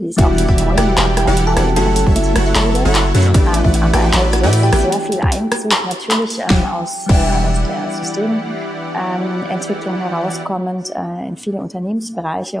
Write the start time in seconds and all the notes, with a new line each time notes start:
0.17 E1 E3 G3 B3 D4 E4 F#4 G4 D5 E5 F#5, kick, closed hi-hat
0.38 closed hi-hat
0.48 E1 E3 E4 F#4 G4 D5 E5 F#5, kick
0.58 closed hi-hat
0.77 E1 E3 E4 G4 D5 F#5 G5, cross-stick, closed hi-hat
0.97 E1 E3 E4 G4 D5 G5, clap, closed hi-hat
1.17 G4 G5, cross-stick, closed hi-hat
1.27 E1 E3 E4 G4 D5 F#5
1.37 closed hi-hat
1.47 A4 A5
1.56 E1 E3 G3 B3 D4 E4 F#4 G4 D5 F#5, cross-stick, closed hi-hat
1.75 F#1 F#3 A3 C#4 E4 F#4 A4 C#5 F#5 A5, closed hi-hat
1.96 A4 A5, closed hi-hat
2.07 F#1 F#3 E4 A4 C#5 E5, kick
2.16 E4 E5, closed hi-hat
2.36 F#1 F#3 E4 A4 C#5 F#5, cross-stick, closed hi-hat
2.46 E4 E5
2.55 F#1 F#3 E4 A4 C#5 A5, clap, closed hi-hat
2.75 closed hi-hat
2.85 F#1 F#3 E4 A4 C#5 F#5
2.95 clap, closed hi-hat
3.14 F#2 F#3 A3 C#4 E4 F#4 A4 C#5 F#5, closed hi-hat
3.32 A1 E3 A3 B3 D4 E4 B4 D5 G5, kick, closed hi-hat
3.36 G4
3.54 closed hi-hat
3.64 A1 A3 E4 B4 D5 E5 F#5, kick
3.74 closed hi-hat
3.93 A1 A3 E4 F#4 B4 D5 F#5 G5, cross-stick, closed hi-hat
4.13 A1 A3 E4 B4 D5 A5, clap, closed hi-hat
4.33 F#4 F#5, cross-stick, closed hi-hat
4.43 A2 A3 E4 B4 D5 G5
4.53 closed hi-hat
4.63 G4 G5
4.72 A1 E3 A3 B3 D4 E4 G4 B4 D5 G5, cross-stick, closed hi-hat
4.92 closed hi-hat
5.12 closed hi-hat
5.22 kick
5.32 closed hi-hat
5.52 cross-stick, closed hi-hat
5.71 clap, closed hi-hat
5.91 closed hi-hat
6.11 clap, closed hi-hat
6.30 open hi-hat
6.47 E1 E3 G3 B3 D4 E4 G4 D5 F#5 G5, kick, snare
6.52 E4 F#5
7.06 E1 E3 G3 B3 D4 E4 G4 D5 F#5 G5, kick, crash
7.11 E4 E5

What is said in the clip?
die ist auch nicht neu und auch keine neue Innovationsmethode. Ja. Ähm, aber er hält jetzt sehr viel Einzug, natürlich ähm, aus, äh, aus der Systementwicklung herauskommend äh, in viele Unternehmensbereiche.